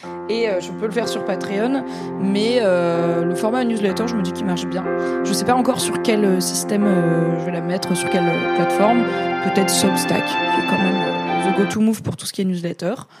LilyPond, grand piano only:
\new Staff \with { instrumentName = "Grand piano" } { \time 4/4 \key f \major \tempo 4 = 61 f,4 <f' g' c''>4 c4 <f' g' c''>4 | f,4 <f' g' c''>4 f'4 <f' g' c''>4 | f,4 c4 <g' c''>2 | }